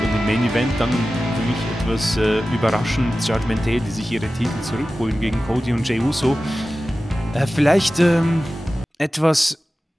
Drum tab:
CC |x-x-x-x-x-x-x-x-|x-x-x-x-x-x-x-x-|----------------|----------------|
HH |----------------|----------------|o-o-o-o-o-o-o-o-|o-o-o-o-o-o-o-o-|
SD |--------o-------|--------o-------|--------o-------|--------o-------|
BD |o-----o---------|o--o------o---o-|o-------------o-|o-------------o-|

CC |----------------|
HH |o-o-o-o-o-o-o-o-|
SD |--------o-------|
BD |o-------------o-|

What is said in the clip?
Und im Main Event dann für mich etwas äh, überraschend Judgment Day, die sich ihre Titel zurückholen gegen Cody und Jey Uso. Äh, vielleicht ähm, etwas,